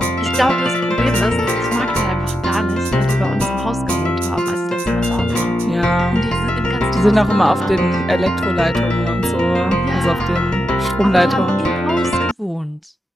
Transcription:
Already playing: kora G4
0.00 fingered electric bass F2, kora F3, shaker
0.17 kora E5
0.26 kora F5
0.34 kora C5, shaker
0.42 kora D5
0.49 fingered electric bass F3, kora F4 E5
0.58 kora F5
0.66 kora D5
0.74 kora E5, shaker
0.82 kora D5
0.90 kora C5
0.98 fingered electric bass A#1, kora A#2 E5
1.06 kora D5, shaker
1.14 kora A#4, shaker
1.23 kora A4
1.31 fingered electric bass F2, kora A#4
1.39 kora A4
1.47 fingered electric bass A#1, kora F3 G4, shaker
1.56 kora F4
1.64 kora G4, shaker
1.71 kora F4, shaker
1.79 kora D4
1.88 kora E4
1.96 fingered electric bass F1, kora F3, shaker
2.28 shaker
2.43 fingered electric bass F2, kora F4
2.53 shaker
2.69 shaker
2.76 kora C5
2.85 shaker
2.91 fingered electric bass C2, kora C3
3.01 shaker
3.09 kora G4, shaker
3.23 fingered electric bass G2, kora G4
3.40 fingered electric bass C2, kora G3, shaker
3.58 shaker
3.88 fingered electric bass F2, kora F3, shaker
4.05 kora E5
4.22 shaker
4.37 fingered electric bass F3, kora F4, shaker
4.46 shaker
4.55 shaker
4.71 kora C5
4.79 shaker
4.86 fingered electric bass A#1, kora A#2
5.02 kora F5, shaker
5.11 shaker
5.19 fingered electric bass F2, kora F5
5.28 shaker
5.35 fingered electric bass A#1, kora F3, shaker
5.60 shaker
5.83 fingered electric bass F1, kora F3
5.99 kora G4
6.16 kora A#4
6.31 fingered electric bass F1, kora F4
6.48 kora E5
6.64 fingered electric bass C2, kora A#4
6.80 fingered electric bass C2, kora C3 E4
6.96 kora F4
7.13 kora F4
7.28 fingered electric bass G2, kora C4
7.46 kora C4
7.62 kora D4
7.77 fingered electric bass F2, kora F3
7.94 kora G4
8.10 kora A#4
8.26 fingered electric bass F2, kora F4
8.43 kora E5
8.58 fingered electric bass C2, kora A#4
8.75 fingered electric bass A#1, kora A#2 D5
8.90 kora E5
9.07 kora E5
9.23 fingered electric bass F2, kora A#3
9.39 kora A#4
9.55 kora C5
9.71 fingered electric bass F1, kora F3
9.87 kora G4
10.04 kora A#4
10.19 fingered electric bass F1, kora F4
10.35 kora E5
10.52 fingered electric bass C2, kora A#4
10.68 fingered electric bass C2, kora C3 E4
10.84 kora F4
11.00 kora F4
11.16 fingered electric bass G2, kora C4
11.33 kora C4
11.48 kora D4
11.65 fingered electric bass F2, kora F3
11.89 kora F5
11.97 kora E5
12.05 kora D5
12.13 fingered electric bass F2, kora F4 C5
12.20 kora A#4

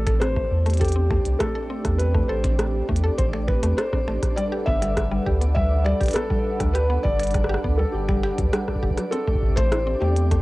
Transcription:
Already playing: sub bass A1, analog synth pad A3 C4 G4, synth texture D4 D5, felt piano A4
0.07 synth arpeggio sound A4, finger snap, kick, closed hi-hat
0.20 synth arpeggio sound C4, felt piano C5, cross-stick, closed hi-hat
0.36 synth arpeggio sound A3, kick
0.51 sub bass E2
0.66 synth arpeggio sound A3, closed hi-hat
0.70 closed hi-hat
0.74 closed hi-hat
0.77 felt piano G4, synth arpeggio sound A4, closed hi-hat
0.81 kick, closed hi-hat
0.85 closed hi-hat
0.88 closed hi-hat
0.92 synth arpeggio sound C4, closed hi-hat
1.11 synth arpeggio sound A3, finger snap, kick
1.25 sub bass C2, closed hi-hat
1.39 synth arpeggio sound A3, felt piano A4, finger snap, kick, cross-stick, closed hi-hat
1.55 synth arpeggio sound A4
1.70 synth arpeggio sound C4
1.85 sub bass E2, synth arpeggio sound A3, kick, cross-stick, closed hi-hat
1.98 felt piano B4, closed hi-hat
2.15 synth arpeggio sound A3, kick
2.28 sub bass A1, synth arpeggio sound A4, felt piano C5
2.44 synth arpeggio sound C4, finger snap, kick, closed hi-hat
2.59 synth arpeggio sound A3, cross-stick, closed hi-hat
2.89 sub bass E2, synth arpeggio sound A3, kick
2.96 closed hi-hat
3.04 synth arpeggio sound A4
3.18 sub bass A1, synth arpeggio sound C4, felt piano C5, kick, closed hi-hat
3.33 synth arpeggio sound A3, finger snap
3.47 felt piano B4, finger snap, kick
3.63 sub bass E2, synth arpeggio sound A3, closed hi-hat
3.77 synth arpeggio sound A4, felt piano C5, cross-stick, closed hi-hat
3.93 synth arpeggio sound C4, kick, cross-stick
4.08 sub bass A1, synth arpeggio sound A3, finger snap
4.23 kick, cross-stick, closed hi-hat
4.36 synth arpeggio sound G3, analog synth pad G3 A4 B4 F#5, felt piano D5, closed hi-hat
4.52 synth arpeggio sound G4
4.66 sub bass G1, synth arpeggio sound B3, felt piano E5, kick
4.82 synth arpeggio sound G3, finger snap, closed hi-hat
4.97 kick, cross-stick, closed hi-hat
5.12 synth arpeggio sound G3
5.26 sub bass D2, synth arpeggio sound G4, kick
5.41 synth arpeggio sound B3, closed hi-hat
5.55 synth arpeggio sound G3, felt piano E5, kick
5.84 synth arpeggio sound G3, felt piano D5, finger snap
6.01 sub bass B1, synth arpeggio sound G4, kick, closed hi-hat
6.03 closed hi-hat
6.06 finger snap, closed hi-hat
6.08 closed hi-hat
6.11 closed hi-hat
6.13 synth arpeggio sound B3, felt piano A4, cross-stick, closed hi-hat
6.16 closed hi-hat
6.30 synth arpeggio sound G3, kick
6.60 sub bass D2, synth arpeggio sound G3, kick, cross-stick, closed hi-hat
6.73 synth arpeggio sound G4, felt piano B4, closed hi-hat
6.90 synth arpeggio sound B3
7.03 sub bass G1, synth arpeggio sound G3, felt piano D5, kick
7.20 finger snap, closed hi-hat
7.23 closed hi-hat
7.27 closed hi-hat
7.31 cross-stick, closed hi-hat
7.34 synth arpeggio sound G3, kick, closed hi-hat
7.44 cross-stick
7.49 synth arpeggio sound G4
7.54 cross-stick
7.64 sub bass D2, synth arpeggio sound B3, kick
7.77 synth arpeggio sound G3, felt piano A4
7.92 sub bass G1, felt piano G4
8.09 synth arpeggio sound G3, finger snap, kick
8.23 synth arpeggio sound G4, finger snap
8.38 sub bass D2, synth arpeggio sound F#3, kick, closed hi-hat
8.53 synth arpeggio sound G3, cross-stick, closed hi-hat
8.68 kick, cross-stick
8.76 kick
8.83 sub bass G1, synth arpeggio sound G4, kick
8.90 kick
8.98 synth arpeggio sound F#3, cross-stick, closed hi-hat
9.11 analog synth pad A3 C4 G4, synth arpeggio sound C4, felt piano A4, closed hi-hat
9.27 synth arpeggio sound A3, kick
9.35 kick
9.42 sub bass A1, kick
9.50 kick
9.56 synth arpeggio sound A3, felt piano C5, finger snap, kick, closed hi-hat
9.72 synth arpeggio sound E4, cross-stick, closed hi-hat
9.87 synth arpeggio sound C4
10.00 sub bass E2, synth arpeggio sound A3, felt piano G4
10.16 closed hi-hat
10.31 synth arpeggio sound A3, kick, closed hi-hat

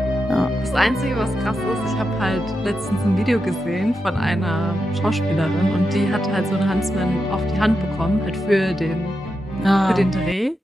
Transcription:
Already playing: double bass section C2, cello section C3, harp C3 G3 G4 C5 D#5, french horn section G3 D#4, trumpet section D#5
0.05 viola section G3, violin section C4 D#5, harp D#4
0.27 double bass section C2, harp C3, cello section C3, viola section G3, violin section C4 D#5, trumpet section D#5
0.48 viola section G3, harp G3, violin section D#5
0.52 violin section C4
0.71 viola section G3, violin section C4 D#5, harp C5, trumpet section C5
0.92 double bass section C2, cello section C3, viola section G3, violin section C4 D#5, trumpet section B4, harp D#5
1.13 viola section G3, violin section C4 D#5, harp G4, trumpet section A4
1.33 viola section G3, harp D#4, trumpet section G4, violin section D#5
1.37 violin section C4
1.56 double bass section A1, harp A2, cello section A2, viola section A3, french horn section A3 C4, violin section C4 E5, trumpet section F#4
1.78 harp A3, trumpet section E4
1.99 harp C5
2.20 viola section A3, violin section C4 E5, harp A4, trumpet section A4
2.42 harp C5
2.53 trumpet section G4
2.63 harp C4, trumpet section F#4
2.84 double bass section G1, harp G2, cello section G2, french horn section B3 D4, viola section B3, violin section D4 D5, trumpet section G4
3.06 harp B3
3.29 harp B4
3.51 harp D5, violin section E5
3.72 harp B4, violin section F#5
3.93 harp D4, violin section G5
4.14 timpani G2, harp G2, double bass section G2, cello section A3, french horn section D4 G4
4.37 harp D3, cello section G3, viola section D4, violin section G4 B4
4.58 harp G3
4.79 double bass section G2, cello section B3, harp D4
5.00 cello section D4, viola section D4, violin section G4 B4, harp B4
5.22 harp D4
5.43 harp G2, double bass section G2, cello section D4
5.63 harp D3, viola section D4, violin section G4 B4
5.85 harp G3, cello section C4
6.06 double bass section G2, cello section B3, harp D4
6.27 cello section A3, viola section D4, violin section G4 B4
6.48 cello section G3, harp D4
6.69 double bass section D2, harp D3, cello section A3, french horn section D4 F#4, viola section D4, violin section F#4 A4
6.91 harp F#3, cello section B3, viola section D4, violin section F#4 A4
7.12 harp D4
7.33 double bass section D2, cello section A3, harp A4
7.54 viola section D4, violin section F#4 A4, harp F#4
7.65 cello section G3
7.75 cello section F#3
7.97 double bass section D2, harp D3, cello section A3
8.18 harp F#3, viola section D4, violin section F#4 A4
8.40 harp D4
8.60 double bass section D2, violin section A4, harp A4
8.83 viola section D4, harp F#4, violin section F#4 B4
9.04 harp A4, violin section C5
9.25 double bass section C2, harp C3, cello section A3
9.47 cello section G3, harp C4, viola section D#4, violin section G4 C5
9.67 harp G3, french horn section D#4 G4
9.90 double bass section C2, cello section C4, harp D#4
10.10 cello section D#4, viola section D#4, violin section G4 C5, harp C5

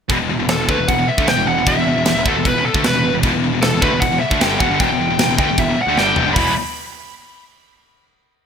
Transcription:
0.09 picked electric bass E1, distorted electric guitar E2 B2, kick, crash
0.19 picked electric bass E1, distorted electric guitar E2 B2
0.29 picked electric bass E1, distorted electric guitar E2 B2
0.39 picked electric bass E1, distorted electric guitar E2 B2
0.48 picked electric bass E1, distorted electric guitar E2 B2, lead electric guitar A4, snare, crash
0.58 picked electric bass E1, distorted electric guitar E2 B2
0.68 picked electric bass D2, distorted electric guitar D3 A3, lead electric guitar B4, kick
0.78 picked electric bass E1, distorted electric guitar E2 B2
0.88 picked electric bass E1, distorted electric guitar E2 B2, lead electric guitar F#5, kick, crash
0.98 picked electric bass E1, distorted electric guitar E2 B2
1.07 lead electric guitar E5, muted picked electric bass stroke, muted distorted electric guitar stroke
1.17 picked electric bass D2, distorted electric guitar D3 A3, kick
1.27 picked electric bass E1, distorted electric guitar E2 B2, lead electric guitar G5, snare, crash
1.37 picked electric bass E1, distorted electric guitar E2 B2
1.47 picked electric bass E1, distorted electric guitar E2 B2, lead electric guitar F#5
1.56 picked electric bass E1, distorted electric guitar E2 B2
1.66 picked electric bass E1, distorted electric guitar E2 B2, lead electric guitar E5, kick, crash
1.77 picked electric bass E1, distorted electric guitar E2 B2
1.87 picked electric bass E1, distorted electric guitar E2 B2
1.96 picked electric bass E1, distorted electric guitar E2 B2
2.05 picked electric bass E1, distorted electric guitar E2 B2, snare, crash
2.15 picked electric bass E1, distorted electric guitar E2 B2
2.25 picked electric bass D2, distorted electric guitar D3 A3, lead electric guitar A4, kick
2.34 picked electric bass E1, distorted electric guitar E2 B2
2.45 picked electric bass E1, distorted electric guitar E2 B2, lead electric guitar B4, kick, crash
2.54 picked electric bass E1, distorted electric guitar E2 B2
2.64 lead electric guitar A4, muted picked electric bass stroke, muted distorted electric guitar stroke
2.74 picked electric bass D2, distorted electric guitar D3 A3, kick
2.83 picked electric bass E1, distorted electric guitar E2 B2, lead electric guitar B4, snare, crash
2.93 picked electric bass E1, distorted electric guitar E2 B2
3.03 picked electric bass E1, distorted electric guitar E2 B2
3.13 picked electric bass E1, distorted electric guitar E2 B2
3.22 picked electric bass E1, distorted electric guitar E2 B2, kick, crash
3.32 picked electric bass E1, distorted electric guitar E2 B2
3.43 picked electric bass E1, distorted electric guitar E2 B2
3.53 picked electric bass E1, distorted electric guitar E2 B2
3.62 picked electric bass E1, distorted electric guitar E2 B2, lead electric guitar A4, snare, crash
3.73 picked electric bass E1, distorted electric guitar E2 B2
3.82 picked electric bass D2, distorted electric guitar D3 A3, lead electric guitar B4, kick
3.91 picked electric bass E1, distorted electric guitar E2 B2
4.00 picked electric bass E1, distorted electric guitar E2 B2, lead electric guitar F#5, kick, crash
4.11 picked electric bass E1, distorted electric guitar E2 B2
4.20 lead electric guitar E5, muted distorted electric guitar stroke, muted picked electric bass stroke
4.30 picked electric bass D2, distorted electric guitar D3 A3, kick
4.39 picked electric bass G1, distorted electric guitar G2 D3 G3, lead electric guitar G5, snare, crash
4.58 picked electric bass E1, distorted electric guitar E2 B2, lead electric guitar F#5, kick
4.69 picked electric bass G1, distorted electric guitar G2 D3
4.79 picked electric bass E1, distorted electric guitar E2 B2, lead electric guitar G5, kick, crash
4.89 picked electric bass E1, distorted electric guitar E2 B2
4.99 picked electric bass E1, distorted electric guitar E2 B2
5.08 picked electric bass E1, distorted electric guitar E2 B2
5.18 picked electric bass E1, distorted electric guitar E2 B2, snare, crash
5.28 picked electric bass E1, distorted electric guitar E2 B2
5.38 picked electric bass D2, distorted electric guitar D3 A3, lead electric guitar G5, kick
5.48 picked electric bass E1, distorted electric guitar E2 B2
5.58 picked electric bass E1, distorted electric guitar E2 B2, lead electric guitar E5, kick, crash
5.67 picked electric bass E1, distorted electric guitar E2 B2
5.78 lead electric guitar F#5, muted picked electric bass stroke, muted distorted electric guitar stroke
5.87 picked electric bass D2, distorted electric guitar D3 A3
5.97 picked electric bass G1, distorted electric guitar G2 D3 G3, lead electric guitar G5, snare
6.16 picked electric bass E1, distorted electric guitar E2 B2, floor tom
6.27 picked electric bass G1, distorted electric guitar G2 D3
6.33 picked electric bass E1, distorted electric guitar E2 B2 E3 G#3 B3 E4, lead electric guitar B5, kick, floor tom, open hi-hat
6.38 distorted electric guitar G#4

